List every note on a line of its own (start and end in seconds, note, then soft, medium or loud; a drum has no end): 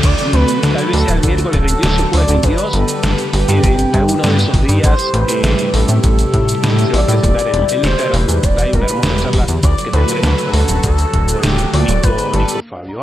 0.03 0.14 D2 loud
0.03 4.80 D3 medium
0.03 2.41 F#3 medium
0.03 2.41 A3 medium
0.03 2.41 F#4 medium
0.03 2.41 A4 medium
0.03 0.32 D5 loud
0.03 kick loud
0.03 closed hi-hat loud
0.03 crash loud
0.03 cabasa soft
0.18 closed hi-hat soft
0.18 cabasa soft
0.33 0.44 D2 loud
0.33 0.90 B4 loud
0.33 closed hi-hat medium
0.48 closed hi-hat soft
0.48 cabasa medium
0.63 0.74 D2 loud
0.63 snare loud
0.63 closed hi-hat medium
0.63 cabasa soft
0.78 closed hi-hat soft
0.78 cabasa soft
0.93 1.04 D2 loud
0.93 1.07 A4 medium
0.93 open hi-hat medium
1.08 1.19 D1 medium
1.08 closed hi-hat soft
1.08 cabasa medium
1.23 1.45 D2 loud
1.23 2.15 A4 loud
1.23 kick loud
1.23 closed hi-hat loud
1.23 cabasa soft
1.38 closed hi-hat soft
1.38 cabasa soft
1.53 1.75 D1 medium
1.53 kick medium
1.53 closed hi-hat medium
1.68 closed hi-hat soft
1.68 cabasa medium
1.83 2.05 D1 medium
1.83 snare loud
1.83 closed hi-hat medium
1.83 cabasa soft
1.98 closed hi-hat soft
1.98 cabasa soft
2.13 2.24 D2 medium
2.13 2.46 D5 loud
2.13 open hi-hat medium
2.28 2.39 D1 medium
2.28 closed hi-hat soft
2.28 cabasa medium
2.43 2.54 G1 loud
2.43 9.60 G3 medium
2.43 4.81 B3 medium
2.43 9.60 G4 medium
2.43 4.81 B4 medium
2.43 2.76 B4 loud
2.43 kick loud
2.43 closed hi-hat loud
2.43 cabasa soft
2.58 closed hi-hat soft
2.58 cabasa soft
2.73 2.84 G1 loud
2.73 3.34 A4 loud
2.73 closed hi-hat medium
2.88 closed hi-hat soft
2.88 cabasa medium
3.03 3.14 G1 medium
3.03 snare loud
3.03 closed hi-hat medium
3.03 cabasa soft
3.18 closed hi-hat soft
3.18 cabasa soft
3.33 3.44 G1 loud
3.33 4.50 G4 medium
3.33 open hi-hat medium
3.49 3.59 G2 medium
3.49 closed hi-hat soft
3.49 cabasa medium
3.64 3.85 G1 loud
3.64 kick loud
3.64 closed hi-hat loud
3.64 cabasa soft
3.79 closed hi-hat soft
3.79 cabasa soft
3.94 4.15 G2 medium
3.94 kick medium
3.94 closed hi-hat medium
4.09 closed hi-hat soft
4.09 cabasa medium
4.24 4.45 G2 medium
4.24 snare loud
4.24 closed hi-hat loud
4.24 cabasa soft
4.39 closed hi-hat soft
4.39 cabasa soft
4.54 4.64 G1 medium
4.54 kick loud
4.54 open hi-hat medium
4.69 4.79 G2 medium
4.69 closed hi-hat soft
4.69 cabasa medium
4.84 4.94 A1 loud
4.84 7.21 C3 medium
4.84 7.21 A3 medium
4.84 9.60 E4 medium
4.84 5.15 C5 loud
4.84 kick loud
4.84 closed hi-hat loud
4.84 cabasa soft
4.99 closed hi-hat soft
4.99 cabasa soft
5.14 5.24 A1 loud
5.14 5.76 B4 loud
5.14 closed hi-hat medium
5.29 closed hi-hat soft
5.29 cabasa medium
5.44 5.54 A1 medium
5.44 snare loud
5.44 closed hi-hat medium
5.44 cabasa soft
5.59 closed hi-hat soft
5.59 cabasa soft
5.74 5.84 A1 loud
5.74 6.04 A4 medium
5.74 open hi-hat medium
5.89 5.99 A2 medium
5.89 closed hi-hat soft
5.89 cabasa medium
6.04 6.25 A1 loud
6.04 6.95 A4 loud
6.04 kick loud
6.04 closed hi-hat loud
6.04 cabasa soft
6.19 closed hi-hat soft
6.19 cabasa soft
6.34 6.55 A2 medium
6.34 kick medium
6.34 closed hi-hat medium
6.49 closed hi-hat soft
6.49 cabasa medium
6.64 6.85 A2 medium
6.64 snare loud
6.64 closed hi-hat loud
6.64 cabasa soft
6.79 closed hi-hat soft
6.79 cabasa soft
6.94 7.04 A1 medium
6.94 7.83 D5 loud
6.94 open hi-hat medium
7.08 7.19 A2 medium
7.08 closed hi-hat soft
7.08 cabasa medium
7.24 7.34 E1 loud
7.24 9.61 B2 medium
7.24 12.60 D3 medium
7.24 kick loud
7.24 closed hi-hat medium
7.24 cabasa medium
7.39 closed hi-hat soft
7.39 cabasa soft
7.53 7.64 E1 medium
7.53 closed hi-hat medium
7.69 closed hi-hat soft
7.69 cabasa medium
7.83 7.94 E1 medium
7.83 8.15 C5 loud
7.83 snare loud
7.83 closed hi-hat medium
7.83 cabasa medium
7.99 closed hi-hat soft
7.99 cabasa soft
8.13 8.24 E1 loud
8.13 8.46 B4 loud
8.13 open hi-hat medium
8.28 8.39 E2 medium
8.28 closed hi-hat soft
8.28 cabasa medium
8.43 8.65 E1 medium
8.43 8.73 D5 loud
8.43 kick loud
8.43 closed hi-hat medium
8.43 cabasa medium
8.59 closed hi-hat soft
8.59 cabasa soft
8.73 8.84 E1 medium
8.73 9.30 B4 medium
8.73 kick medium
8.73 closed hi-hat medium
8.88 closed hi-hat soft
8.88 cabasa medium
9.03 9.25 E1 loud
9.03 snare loud
9.03 closed hi-hat medium
9.03 cabasa medium
9.18 closed hi-hat soft
9.18 cabasa soft
9.33 9.44 E1 medium
9.33 kick loud
9.33 open hi-hat medium
9.48 9.59 E2 medium
9.48 closed hi-hat soft
9.48 cabasa medium
9.63 9.74 D2 loud
9.63 12.01 F#3 medium
9.63 12.01 A3 medium
9.63 12.01 F#4 medium
9.63 12.01 A4 medium
9.63 9.91 D5 loud
9.63 kick loud
9.63 closed hi-hat medium
9.63 cabasa medium
9.78 closed hi-hat soft
9.78 cabasa soft
9.93 10.04 D2 loud
9.93 10.55 B4 loud
9.93 closed hi-hat medium
10.09 closed hi-hat soft
10.09 cabasa medium
10.23 10.34 D2 medium
10.23 snare loud
10.23 closed hi-hat medium
10.23 cabasa medium
10.38 closed hi-hat soft
10.38 cabasa soft
10.53 10.64 D2 loud
10.53 10.83 A4 loud
10.53 open hi-hat medium
10.68 10.79 D1 medium
10.68 closed hi-hat soft
10.68 cabasa medium
10.83 11.05 D2 loud
10.83 11.45 A4 loud
10.83 kick loud
10.83 closed hi-hat medium
10.83 cabasa medium
10.99 closed hi-hat soft
10.99 cabasa soft
11.14 11.35 D1 medium
11.14 kick medium
11.14 closed hi-hat medium
11.29 closed hi-hat soft
11.29 cabasa medium
11.44 11.65 D1 medium
11.44 11.70 G4 loud
11.44 snare loud
11.44 closed hi-hat medium
11.44 cabasa medium
11.59 closed hi-hat soft
11.59 cabasa soft
11.73 11.84 D2 medium
11.73 12.04 D5 loud
11.73 open hi-hat medium
11.89 11.99 D1 medium
11.89 closed hi-hat soft
11.89 cabasa medium
12.03 12.14 G1 loud
12.03 12.60 G3 medium
12.03 12.60 B3 medium
12.03 12.60 G4 medium
12.03 12.35 B4 loud
12.03 12.60 B4 medium
12.03 kick loud
12.03 closed hi-hat medium
12.03 cabasa medium
12.18 closed hi-hat soft
12.18 cabasa soft
12.33 12.44 G1 loud
12.33 12.60 A4 loud
12.33 closed hi-hat medium
12.49 closed hi-hat soft
12.49 cabasa medium